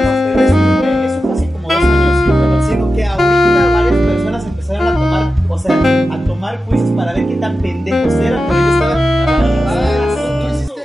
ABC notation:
X:1
M:3/4
L:1/16
Q:"Swing" 1/4=135
K:Bbdor
V:1 name="Tenor saxophone"
C2 C2 E2 C4 z2 | z2 F6 E4 | z4 F6 =D2- | =D2 z4 F2 E2 z2 |
z2 E2 C2 z6 | z8 z2 C2 | B,2 D2 F2 E2 _F2 E2 | =D2 F,2 A,2 D4- D z |]
V:2 name="Upright piano"
z2 [A,B,CE_G]6 z2 [=G,B,DEF]2 | z4 [G,B,DEF]2 z2 [G,B,DEG]2 z2 | [G,B,DEF]2 z4 [G,B,DEF]2 z2 [F,G,B,=DG]2- | [F,G,B,=DG]4 z8 |
z2 [E,F,G,CE]6 z4 | [F,A,B,C=D]2 z2 [F,B,CDA]6 z2 | [F,G,B,DE]8 z4 | [=D,A,B,CF]8- [D,A,B,CF]2 z2 |]
V:3 name="Upright bass" clef=bass
A,,2 z2 _G,,2 z2 F,,2 z2 | E,,4 D,,4 C,,4 | B,,,4 D,,4 B,,,4 | G,,,4 =D,,4 C,,4 |
F,,2 z2 G,,4 A,,4 | B,,4 G,,4 F,,4 | E,,2 z2 D,,4 C,,4 | B,,,4 =D,,4 C,,4 |]